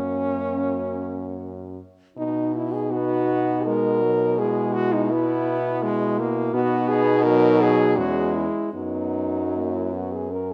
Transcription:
french horn
Already playing: F#2 A#3 C#4 F#4
2.17 B2 D#4
2.56 E4
2.73 G#4
2.91 B3 F#4
3.66 G#3 A#4
4.02 F#3
4.39 G#3 E4 G#4
4.73 F#4
4.93 D#4
5.11 B3 E4
5.83 G#3
6.19 A#3
6.52 B2 B3 D#4 F#4
6.89 G#4
7.23 F#3 A#4
7.62 G#4
7.97 E2 G#3 C#4 F#4
8.34 E4
8.73 F#2 F#3 B3 D#4
9.54 A#3
9.74 E4
9.93 B3 F#4
10.12 G#4
10.30 C#4 A#4

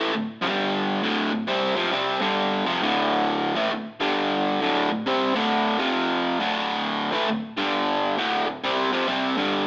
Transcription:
overdriven electric guitar
Already playing: A2 E3 A3
0.14 D2 A2
0.42 G2 D3 G3
1.03 D2 A2 D3
1.32 D2 A2
1.48 C3 G3 C4
1.76 F2 C3 F3
1.93 C3 G3 C4
2.21 G2 D3 G3
2.66 F2 C3 F3
2.82 D2 A2 D3
3.55 A2 E3 A3
3.72 D2 A2
4.00 G2 D3 G3
4.61 D2 A2 D3
4.91 D2 A2
5.06 C3 G3 C4
5.34 D2 A2 D3
5.79 F2 C3 F3
6.39 D2 A2 D3
7.12 A2 E3 A3
7.29 D2 A2
7.57 G2 D3 G3
8.18 D2 A2 D3
8.47 D2 A2
8.64 C3 G3 C4
8.92 F2 C3 F3
9.08 C3 G3 C4
9.37 G2 D3 G3

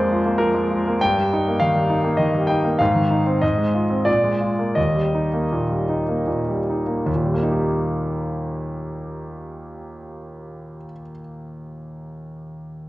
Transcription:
grand piano
Already playing: F2 F3 G#3 A#3 F4 C5 D5
0.12 F4
0.26 A#3
0.38 F3 A#4
0.54 G#3
0.71 F4
0.87 A#3
1.01 G2 G5
1.18 G3
1.33 D#4
1.48 A#3
1.60 D#3 F5
1.75 G3
1.90 D#4
2.04 A#3
2.17 D#3 D#5
2.34 G3
2.47 D#4 G5
2.64 A#3
2.79 G#2 F5
2.95 D#3
3.10 D#4
3.26 C4
3.41 G#2 D#5
3.58 G#3
3.74 F4
3.90 C4
4.05 A#2 D5
4.24 G#3
4.41 F4
4.59 A#3
4.75 D#2 D#5
4.95 G3
5.15 D#4
5.33 A#3
5.52 A#2
5.70 G3
5.89 D#4
6.08 A#3
6.27 A#2
6.49 G3
6.70 D#4
6.87 A#3
7.06 D#2
7.16 A#2
7.24 G3
7.34 A#3
7.43 D#4
7.52 G4

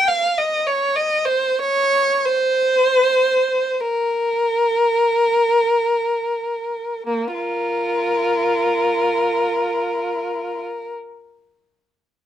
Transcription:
violin
0.08 F5
0.38 D#5
0.67 C#5
0.96 D#5
1.26 C5
1.59 C#5
2.25 C5
3.80 A#4
7.06 A#3
7.34 F4 A#4

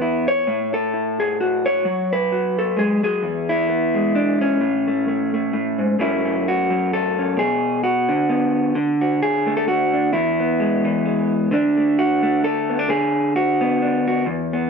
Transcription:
clean electric guitar
Already playing: E2 B3
0.02 E4
0.28 C#5
0.47 A2
0.74 A4
0.94 E4
1.20 G#4
1.41 F#4
1.66 C#5
1.85 F#3
2.13 B4
2.32 F#4
2.59 A4
2.77 G#3 G#4
3.03 F#3 G#4
3.23 E2
3.49 E4
3.69 B3
3.95 G#3
4.15 D4
4.41 C#4
4.61 A2
4.87 A3
5.08 A3
5.34 A3
5.53 A2
5.79 G#2
5.99 F#2 F#3 A3 C#4 E4
6.25 C#4
6.48 F#4
6.70 F#3
6.93 A4
7.19 C#4
7.37 B2 G#4
7.84 F#4
8.09 D3
8.29 B3
8.75 D3
9.01 F#4
9.23 G#4
9.46 A3
9.57 A4
9.68 F#4
9.93 D4
10.12 E2 E4
10.40 B3
10.60 G#3
10.85 E3
11.05 G#3
11.51 D3 A3 D4
11.78 A3
11.99 F#4
12.23 A3
12.44 A4
12.69 B3
12.79 D4
12.89 D3 G#4
13.36 F#4
13.61 B3
13.82 D4
14.08 F#4
14.26 E2
14.53 B3

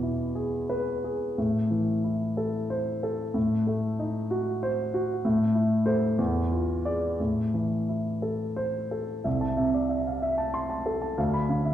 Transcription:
grand piano
Already playing: E2 B2
0.03 E4
0.35 G#4
0.70 B4
1.04 G#4
1.38 A2
1.71 E3
2.04 E4
2.37 A4
2.70 C5
3.03 A4
3.34 A2
3.67 A3
3.99 D#4
4.31 F#4
4.63 C5
4.94 F#4
5.25 A2
5.55 E4
5.86 A4 C5
6.18 E2
6.52 F4
6.85 G#4 D5
7.20 A2
7.54 E3
7.89 E4
8.22 A4
8.56 C5
8.91 A4
9.24 C2 E5
9.41 A5
9.57 C3 E5
9.74 D5
9.89 E5
10.07 F5
10.22 E5
10.38 A5
10.54 C6
10.70 A5
10.86 A4
11.02 A5
11.18 D2 F5
11.34 B5
11.49 D3 F5
11.65 E5

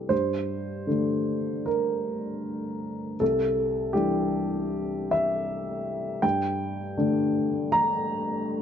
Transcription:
upright piano
0.09 G2 C5
0.87 D3 A3 D4
1.66 A#4
3.20 C2 A4
3.93 E3 G3 D4 G4
5.11 E5
6.22 G2 G5
6.98 D3 A3 D4
7.72 A#5

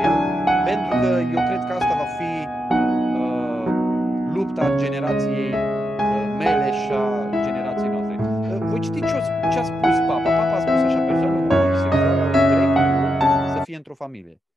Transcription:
grand piano
Already playing: D2 F#3 D4 E4 F#5 G#5 A5
0.04 F#3 D4 E4 G#5
0.47 F#5
0.92 B2 D#5
1.37 F#5
1.81 G#5
2.70 F#3 B3 D#4 F#5
3.66 F#3 B3 D#4
4.61 C#3 C#5
5.07 G#3 D#5
5.53 G#4 E5
5.99 G#3 G#5
6.46 G#4 F#5
6.90 G#3
7.33 E4 E5
7.76 G#3
8.19 A2
8.61 E3
9.02 E4 E5
9.43 E3 G#5
9.84 E4 F#5
10.25 E3 E5
10.67 C4 E5
11.10 E3
11.50 F#2 C#5
11.92 C#3 D#5
12.34 C#4 E5
12.76 C#3 F#5
13.21 C#4 A5

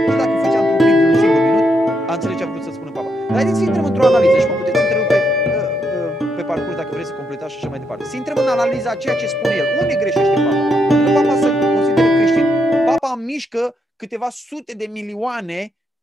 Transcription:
steel-string acoustic guitar
Already playing: E4 A4
0.07 A2 C#4
0.44 G4
0.80 E4
1.13 A2 A4
1.87 C#4
2.23 A2 C#4
2.95 G4
3.29 A2
3.67 G2
4.02 F#2 C5
4.38 E2 G#4
4.75 D5
5.10 D5
5.46 E2
5.83 G#4
6.20 D4
6.56 E2 G#4
6.92 G#4
7.63 E2
8.00 G#4
8.36 C5
8.73 E2
9.08 D5
9.45 D5
9.81 E2
10.16 G4
10.37 D4
10.52 G4
10.71 G4
10.90 E2 D4
11.07 G4
11.25 G4
11.42 D4
11.62 G4
11.97 E2 E4
12.36 D4
12.72 D4

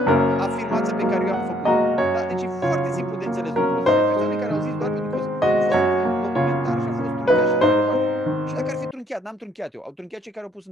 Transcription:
upright piano
0.06 F#1 F#2 A#3 C#4 A#4
0.70 F#3 G#3 A#3
1.02 F#3 G#3 A#3
1.33 F#5
1.65 F#3 G#3 A#3 F#4 D#5 A#5
1.98 F#2 F#4 C#5
2.31 F#3
2.62 C#3 F4 C#5
2.93 F#3
3.26 A#3
3.56 F#3 C#4 A#4
3.86 G#2 D#4 C5
4.16 G#3
4.50 D#3
4.81 G#3
5.13 C4
5.42 G#3 F#4 D#5
5.72 F#2 F#4 C#5
6.05 A#3
6.35 C#3 F4 C#5
6.67 A#2
6.99 C#4
7.28 F#3 D#4 B4
7.61 G#2 D#4 C5
7.93 C4
8.26 D#3
8.58 C4

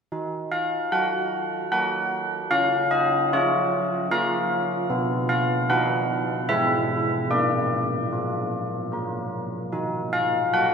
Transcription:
church bells
0.12 D#4
0.52 F5
0.92 F#4 F#5
1.72 F#4 A#4 F#5
2.51 C#4 F5
2.91 D#5
3.33 F4 C#5
4.11 F4 A#4 F5
4.90 B3
5.29 F5
5.70 D#4 B4 F#5
6.49 G#3 E4 B4 E5
7.30 A#3 D5
8.13 F4
8.92 F4 A#4
9.72 D#4
10.13 F5
10.53 F#4 F#5

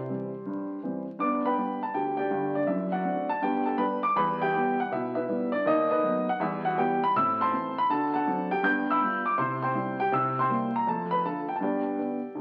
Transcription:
upright piano
Already playing: C3 E4 G4 C5
0.09 E3 G3 C4
0.46 G2
0.83 E3 G3 C4
1.19 G2 B3 D5 D6
1.46 B4 G5 B5
1.57 G3 B3 D4
1.83 A5
1.94 D2 G4 G5
2.17 G4 D5 G5
2.31 G1 G2
2.55 D4 D5
2.67 F#2 E4 E5
2.92 F#4 D5 F#5
3.05 A3 C4 D4
3.29 A5
3.42 G2 B3 G4 G5
3.66 A4 A5
3.77 G3 B3 D4 B4 B5
4.03 D6
4.16 E2 G3 B4 B5
4.42 G4 E5 G5
4.55 G3 B3 E4
4.80 F#5
4.91 B2 E4 E5
5.15 E4 B4 E5
5.28 G3 B3 E4
5.52 D4 D5
5.66 D#2 D#4 D#5
5.91 D#4 B4 D#5
6.03 F#3 A3 B3
6.29 F#5
6.40 E2 G3 E4 E5
6.65 F#4 F#5
6.78 E3 G3 B3 G4 G5
7.04 B5
7.16 A2 C4 E5 E6
7.41 C5 A5 C6
7.52 E3 A3 C4
7.78 B5
7.90 D3 F#4 A4 A5
8.14 A4 F#5 A5
8.27 F#3 C4 D4
8.51 G4 G5
8.63 G2 B3 G5 G6
8.90 E5 B5 E6
9.02 G3 B3 F4
9.26 D6
9.38 C3 E4 C5 C6
9.62 C5 G5 C6
9.75 G3 C4 E4
10.00 G4 G5
10.12 C3 E4 E5 E6
10.39 C5 G5 C6
10.49 G3 A#3 E4
10.76 A#5
10.87 F2 A3 A4 A5
11.11 B4 B5
11.25 D3 A3 F4 A4 A5
11.49 G5
11.56 A5
11.61 G2 B3 G4 D5 G5
11.98 D3 B3 D4
12.35 D2

